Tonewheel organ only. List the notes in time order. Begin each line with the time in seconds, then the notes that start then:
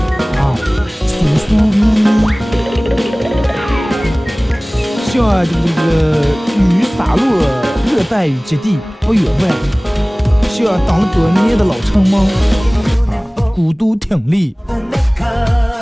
Already playing: F#4
0.19 D#4
0.31 G#3
0.42 G#3
0.78 G#3
1.01 F#3
1.24 G#3
1.35 G#3
1.59 A#3
1.82 A#3
2.40 A#3
2.87 A#3
3.33 D#4
3.45 G#4
3.91 F4
4.03 A#3
4.14 A#3
4.50 A#3
4.73 G#3
4.96 A#3
5.07 A#3
5.31 A#3
5.54 A#3
6.12 A#3
6.59 A#3
7.06 D#4
7.17 G#4
7.63 F4
7.75 A#3
7.86 A#3
9.03 G#3
9.26 G#3
9.85 G#3
10.31 G#3
10.78 C#4
10.89 F#4
11.36 D#4
11.48 G#3
11.59 G#3
11.94 G#3
12.17 F#3
12.41 G#3
12.52 G#3
12.75 G#3